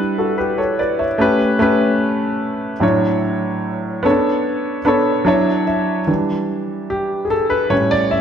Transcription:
0, 0, Header, 1, 2, 480
1, 0, Start_track
1, 0, Tempo, 814111
1, 1667, Time_signature, 4, 2, 24, 8
1, 4835, End_track
2, 0, Start_track
2, 0, Title_t, "Grand piano"
2, 0, Program_c, 0, 0
2, 0, Control_c, 0, 64, 127
2, 0, Note_on_c, 0, 55, 72
2, 0, Note_on_c, 0, 62, 66
2, 0, Note_on_c, 0, 64, 65
2, 0, Note_on_c, 0, 71, 81
2, 107, Note_on_c, 0, 69, 58
2, 111, Note_on_c, 0, 66, 48
2, 221, Note_off_c, 0, 69, 0
2, 223, Note_off_c, 0, 66, 0
2, 223, Note_off_c, 0, 71, 0
2, 223, Note_on_c, 0, 71, 60
2, 226, Note_on_c, 0, 67, 53
2, 339, Note_off_c, 0, 71, 0
2, 340, Note_off_c, 0, 67, 0
2, 342, Note_on_c, 0, 73, 62
2, 345, Note_on_c, 0, 69, 53
2, 459, Note_off_c, 0, 73, 0
2, 460, Note_off_c, 0, 69, 0
2, 467, Note_on_c, 0, 74, 62
2, 469, Note_on_c, 0, 71, 52
2, 581, Note_off_c, 0, 74, 0
2, 583, Note_off_c, 0, 71, 0
2, 583, Note_on_c, 0, 76, 58
2, 586, Note_on_c, 0, 73, 53
2, 615, Note_off_c, 0, 55, 0
2, 618, Note_off_c, 0, 62, 0
2, 621, Note_off_c, 0, 64, 0
2, 697, Note_on_c, 0, 57, 77
2, 702, Note_on_c, 0, 61, 68
2, 708, Note_on_c, 0, 67, 69
2, 716, Control_c, 0, 64, 0
2, 716, Note_on_c, 0, 71, 89
2, 802, Control_c, 0, 64, 127
2, 813, Note_off_c, 0, 76, 0
2, 815, Note_off_c, 0, 73, 0
2, 920, Note_off_c, 0, 57, 0
2, 923, Note_off_c, 0, 61, 0
2, 926, Note_off_c, 0, 67, 0
2, 930, Note_off_c, 0, 71, 0
2, 938, Note_on_c, 0, 57, 81
2, 942, Note_on_c, 0, 61, 70
2, 948, Note_on_c, 0, 67, 65
2, 955, Note_on_c, 0, 71, 88
2, 1597, Note_off_c, 0, 57, 0
2, 1599, Note_off_c, 0, 61, 0
2, 1602, Note_off_c, 0, 67, 0
2, 1606, Note_off_c, 0, 71, 0
2, 1651, Note_on_c, 0, 45, 68
2, 1657, Note_on_c, 0, 54, 70
2, 1661, Note_on_c, 0, 62, 65
2, 1667, Note_on_c, 0, 64, 61
2, 1669, Note_on_c, 0, 73, 78
2, 1675, Control_c, 0, 64, 0
2, 1779, Control_c, 0, 64, 127
2, 2374, Note_on_c, 0, 59, 81
2, 2380, Note_off_c, 0, 45, 0
2, 2380, Note_on_c, 0, 61, 57
2, 2382, Note_off_c, 0, 54, 0
2, 2384, Note_off_c, 0, 62, 0
2, 2384, Note_off_c, 0, 73, 0
2, 2386, Note_on_c, 0, 69, 74
2, 2387, Note_off_c, 0, 64, 0
2, 2393, Note_on_c, 0, 73, 83
2, 2394, Control_c, 0, 64, 0
2, 2418, Note_on_c, 0, 62, 71
2, 2422, Note_off_c, 0, 61, 0
2, 2516, Control_c, 0, 64, 127
2, 2817, Note_off_c, 0, 59, 0
2, 2824, Note_off_c, 0, 69, 0
2, 2827, Note_off_c, 0, 73, 0
2, 2840, Note_off_c, 0, 62, 0
2, 2859, Note_on_c, 0, 59, 74
2, 2863, Note_on_c, 0, 62, 69
2, 2868, Note_on_c, 0, 83, 61
2, 2872, Note_on_c, 0, 69, 70
2, 2877, Note_on_c, 0, 73, 84
2, 3091, Note_off_c, 0, 83, 0
2, 3093, Note_off_c, 0, 62, 0
2, 3093, Note_on_c, 0, 54, 84
2, 3102, Note_on_c, 0, 62, 75
2, 3103, Note_off_c, 0, 59, 0
2, 3104, Note_on_c, 0, 81, 66
2, 3105, Note_off_c, 0, 73, 0
2, 3108, Note_on_c, 0, 64, 68
2, 3110, Note_off_c, 0, 69, 0
2, 3114, Control_c, 0, 64, 0
2, 3114, Note_on_c, 0, 73, 87
2, 3224, Control_c, 0, 64, 127
2, 3329, Note_off_c, 0, 81, 0
2, 3344, Note_on_c, 0, 76, 72
2, 3537, Note_off_c, 0, 54, 0
2, 3542, Note_off_c, 0, 62, 0
2, 3545, Note_off_c, 0, 64, 0
2, 3547, Note_off_c, 0, 73, 0
2, 3569, Note_off_c, 0, 76, 0
2, 3580, Note_on_c, 0, 52, 49
2, 3584, Note_on_c, 0, 55, 43
2, 3588, Note_on_c, 0, 62, 50
2, 3596, Control_c, 0, 64, 0
2, 3697, Control_c, 0, 64, 127
2, 4068, Note_on_c, 0, 67, 70
2, 4275, Note_on_c, 0, 68, 50
2, 4281, Note_off_c, 0, 52, 0
2, 4283, Note_off_c, 0, 55, 0
2, 4285, Note_off_c, 0, 62, 0
2, 4285, Note_off_c, 0, 67, 0
2, 4306, Note_on_c, 0, 69, 78
2, 4307, Note_off_c, 0, 68, 0
2, 4336, Note_off_c, 0, 69, 0
2, 4421, Note_on_c, 0, 71, 82
2, 4539, Note_on_c, 0, 45, 48
2, 4541, Note_on_c, 0, 55, 42
2, 4541, Note_on_c, 0, 73, 89
2, 4545, Note_on_c, 0, 61, 59
2, 4549, Note_off_c, 0, 71, 0
2, 4558, Control_c, 0, 64, 0
2, 4648, Control_c, 0, 64, 127
2, 4664, Note_on_c, 0, 74, 91
2, 4669, Note_off_c, 0, 73, 0
2, 4782, Note_on_c, 0, 76, 85
2, 4791, Note_off_c, 0, 74, 0
2, 4835, Note_off_c, 0, 45, 0
2, 4835, Note_off_c, 0, 55, 0
2, 4835, Note_off_c, 0, 61, 0
2, 4835, Note_off_c, 0, 76, 0
2, 4835, End_track
0, 0, End_of_file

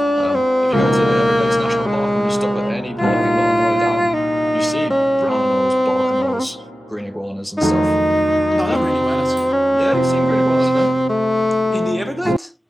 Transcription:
0, 0, Header, 1, 3, 480
1, 0, Start_track
1, 0, Tempo, 1145038
1, 1262, Time_signature, 4, 2, 24, 8
1, 2705, Tempo, 1162791
1, 5146, End_track
2, 0, Start_track
2, 0, Title_t, "Tenor saxophone"
2, 0, Program_c, 0, 66
2, 0, Note_on_c, 0, 62, 69
2, 145, Note_on_c, 0, 60, 75
2, 152, Note_off_c, 0, 62, 0
2, 305, Note_on_c, 0, 58, 79
2, 311, Note_off_c, 0, 60, 0
2, 782, Note_on_c, 0, 56, 71
2, 788, Note_off_c, 0, 58, 0
2, 1180, Note_off_c, 0, 56, 0
2, 1252, Note_on_c, 0, 65, 82
2, 1734, Note_on_c, 0, 63, 78
2, 1741, Note_off_c, 0, 65, 0
2, 2053, Note_off_c, 0, 63, 0
2, 2056, Note_on_c, 0, 61, 74
2, 2217, Note_on_c, 0, 60, 80
2, 2224, Note_off_c, 0, 61, 0
2, 2609, Note_on_c, 0, 61, 61
2, 2615, Note_off_c, 0, 60, 0
2, 2632, Note_on_c, 0, 60, 59
2, 2638, Note_off_c, 0, 61, 0
2, 2655, Note_on_c, 0, 58, 60
2, 2662, Note_off_c, 0, 60, 0
2, 2681, Note_on_c, 0, 60, 60
2, 2688, Note_off_c, 0, 58, 0
2, 2692, Note_off_c, 0, 60, 0
2, 3170, Note_on_c, 0, 63, 77
2, 3656, Note_on_c, 0, 60, 69
2, 3662, Note_off_c, 0, 63, 0
2, 3975, Note_on_c, 0, 61, 67
2, 3981, Note_off_c, 0, 60, 0
2, 4142, Note_on_c, 0, 60, 77
2, 4148, Note_off_c, 0, 61, 0
2, 4619, Note_off_c, 0, 60, 0
2, 4621, Note_on_c, 0, 57, 71
2, 5007, Note_off_c, 0, 57, 0
2, 5103, Note_on_c, 0, 65, 69
2, 5146, Note_off_c, 0, 65, 0
2, 5146, End_track
3, 0, Start_track
3, 0, Title_t, "Upright piano"
3, 0, Program_c, 1, 0
3, 0, Control_c, 1, 64, 127
3, 0, Note_on_c, 1, 38, 35
3, 0, Note_on_c, 1, 50, 33
3, 0, Note_on_c, 1, 56, 32
3, 0, Note_on_c, 1, 60, 34
3, 0, Note_on_c, 1, 65, 43
3, 305, Note_off_c, 1, 38, 0
3, 305, Note_off_c, 1, 50, 0
3, 305, Note_off_c, 1, 56, 0
3, 305, Note_on_c, 1, 37, 47
3, 307, Note_off_c, 1, 60, 0
3, 308, Note_off_c, 1, 65, 0
3, 310, Control_c, 1, 64, 0
3, 311, Note_on_c, 1, 49, 41
3, 315, Note_on_c, 1, 53, 44
3, 320, Note_on_c, 1, 47, 44
3, 328, Note_on_c, 1, 63, 46
3, 383, Control_c, 1, 64, 127
3, 1260, Note_on_c, 1, 36, 45
3, 1262, Note_off_c, 1, 37, 0
3, 1263, Note_on_c, 1, 46, 40
3, 1265, Note_off_c, 1, 49, 0
3, 1267, Note_off_c, 1, 53, 0
3, 1267, Control_c, 1, 64, 0
3, 1269, Note_on_c, 1, 55, 41
3, 1270, Note_off_c, 1, 47, 0
3, 1274, Note_off_c, 1, 63, 0
3, 1275, Note_on_c, 1, 58, 44
3, 1281, Note_on_c, 1, 63, 51
3, 1352, Control_c, 1, 64, 127
3, 3182, Note_off_c, 1, 36, 0
3, 3183, Note_on_c, 1, 54, 41
3, 3184, Note_off_c, 1, 46, 0
3, 3184, Note_on_c, 1, 41, 46
3, 3184, Note_on_c, 1, 51, 41
3, 3185, Note_off_c, 1, 63, 0
3, 3187, Note_off_c, 1, 55, 0
3, 3188, Control_c, 1, 64, 0
3, 3188, Note_on_c, 1, 57, 40
3, 3189, Note_off_c, 1, 58, 0
3, 3191, Note_on_c, 1, 63, 47
3, 3259, Control_c, 1, 64, 127
3, 4139, Note_on_c, 1, 48, 37
3, 4143, Note_on_c, 1, 53, 32
3, 4148, Note_on_c, 1, 60, 40
3, 5096, Note_off_c, 1, 53, 0
3, 5097, Note_on_c, 1, 46, 37
3, 5103, Note_on_c, 1, 53, 38
3, 5104, Note_off_c, 1, 41, 0
3, 5104, Note_off_c, 1, 48, 0
3, 5104, Note_off_c, 1, 54, 0
3, 5105, Note_off_c, 1, 51, 0
3, 5105, Note_on_c, 1, 56, 40
3, 5106, Note_off_c, 1, 57, 0
3, 5108, Note_off_c, 1, 63, 0
3, 5109, Note_off_c, 1, 60, 0
3, 5110, Control_c, 1, 64, 0
3, 5116, Note_on_c, 1, 72, 39
3, 5119, Note_on_c, 1, 49, 47
3, 5146, Note_off_c, 1, 46, 0
3, 5146, Note_off_c, 1, 49, 0
3, 5146, Note_off_c, 1, 53, 0
3, 5146, Note_off_c, 1, 56, 0
3, 5146, Note_off_c, 1, 72, 0
3, 5146, End_track
0, 0, End_of_file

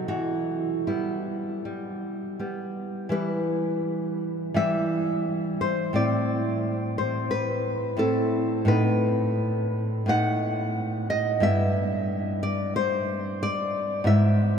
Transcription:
0, 0, Header, 1, 2, 480
1, 0, Start_track
1, 0, Key_signature, 1, "minor"
1, 0, Tempo, 780234
1, 60, Time_signature, 4, 2, 24, 8
1, 1021, Tempo, 722022
1, 3421, Tempo, 681044
1, 6301, Tempo, 737101
1, 6781, Tempo, 684932
1, 7261, Tempo, 657895
1, 10035, End_track
2, 0, Start_track
2, 0, Title_t, "Nylon-string guitar"
2, 0, Program_c, 0, 24
2, 50, Note_on_c, 0, 52, 45
2, 51, Note_on_c, 0, 66, 67
2, 518, Note_off_c, 0, 66, 0
2, 523, Note_off_c, 0, 52, 0
2, 536, Note_on_c, 0, 55, 34
2, 536, Note_on_c, 0, 64, 47
2, 541, Note_on_c, 0, 59, 34
2, 1008, Note_off_c, 0, 55, 0
2, 1016, Note_on_c, 0, 55, 37
2, 1242, Note_off_c, 0, 59, 0
2, 1502, Note_off_c, 0, 55, 0
2, 1510, Note_on_c, 0, 55, 35
2, 1514, Note_on_c, 0, 59, 35
2, 1721, Note_off_c, 0, 64, 0
2, 1963, Note_off_c, 0, 55, 0
2, 1965, Note_off_c, 0, 59, 0
2, 1973, Note_on_c, 0, 52, 48
2, 1979, Note_on_c, 0, 55, 40
2, 1988, Note_on_c, 0, 64, 39
2, 1990, Note_on_c, 0, 71, 73
2, 2921, Note_off_c, 0, 52, 0
2, 2924, Note_off_c, 0, 55, 0
2, 2928, Note_off_c, 0, 64, 0
2, 2929, Note_off_c, 0, 71, 0
2, 2938, Note_on_c, 0, 52, 49
2, 2945, Note_on_c, 0, 55, 42
2, 2950, Note_on_c, 0, 64, 39
2, 2952, Note_on_c, 0, 76, 79
2, 3634, Note_off_c, 0, 76, 0
2, 3660, Note_on_c, 0, 72, 69
2, 3868, Note_off_c, 0, 52, 0
2, 3871, Note_off_c, 0, 55, 0
2, 3874, Note_off_c, 0, 64, 0
2, 3886, Note_on_c, 0, 45, 49
2, 3893, Note_on_c, 0, 60, 42
2, 3894, Note_off_c, 0, 72, 0
2, 3900, Note_on_c, 0, 64, 42
2, 3904, Note_on_c, 0, 74, 68
2, 4599, Note_off_c, 0, 74, 0
2, 4627, Note_on_c, 0, 72, 71
2, 4854, Note_off_c, 0, 72, 0
2, 4857, Note_on_c, 0, 71, 79
2, 5304, Note_off_c, 0, 45, 0
2, 5308, Note_off_c, 0, 60, 0
2, 5311, Note_off_c, 0, 64, 0
2, 5318, Note_off_c, 0, 71, 0
2, 5322, Note_on_c, 0, 45, 52
2, 5327, Note_on_c, 0, 60, 40
2, 5334, Note_on_c, 0, 64, 42
2, 5339, Note_on_c, 0, 69, 74
2, 5795, Note_off_c, 0, 45, 0
2, 5802, Note_off_c, 0, 60, 0
2, 5803, Note_off_c, 0, 69, 0
2, 5803, Note_on_c, 0, 45, 57
2, 5805, Note_off_c, 0, 64, 0
2, 5812, Note_on_c, 0, 59, 45
2, 5817, Note_on_c, 0, 63, 47
2, 5825, Note_on_c, 0, 71, 87
2, 6746, Note_off_c, 0, 45, 0
2, 6750, Note_off_c, 0, 59, 0
2, 6752, Note_off_c, 0, 63, 0
2, 6756, Note_off_c, 0, 71, 0
2, 6759, Note_on_c, 0, 45, 58
2, 6769, Note_on_c, 0, 59, 49
2, 6774, Note_on_c, 0, 63, 49
2, 6780, Note_on_c, 0, 78, 95
2, 7471, Note_off_c, 0, 78, 0
2, 7496, Note_on_c, 0, 75, 85
2, 7697, Note_off_c, 0, 45, 0
2, 7703, Note_off_c, 0, 59, 0
2, 7706, Note_off_c, 0, 63, 0
2, 7717, Note_on_c, 0, 43, 58
2, 7726, Note_on_c, 0, 59, 51
2, 7727, Note_off_c, 0, 75, 0
2, 7730, Note_on_c, 0, 64, 48
2, 7737, Note_on_c, 0, 76, 102
2, 8439, Note_off_c, 0, 76, 0
2, 8465, Note_on_c, 0, 74, 80
2, 8699, Note_off_c, 0, 74, 0
2, 8706, Note_on_c, 0, 72, 91
2, 9170, Note_off_c, 0, 72, 0
2, 9193, Note_on_c, 0, 74, 95
2, 9624, Note_off_c, 0, 43, 0
2, 9628, Note_off_c, 0, 59, 0
2, 9630, Note_off_c, 0, 64, 0
2, 9642, Note_on_c, 0, 44, 60
2, 9646, Note_off_c, 0, 74, 0
2, 9648, Note_on_c, 0, 59, 50
2, 9658, Note_on_c, 0, 64, 49
2, 9662, Note_on_c, 0, 76, 83
2, 10035, Note_off_c, 0, 44, 0
2, 10035, Note_off_c, 0, 59, 0
2, 10035, Note_off_c, 0, 64, 0
2, 10035, Note_off_c, 0, 76, 0
2, 10035, End_track
0, 0, End_of_file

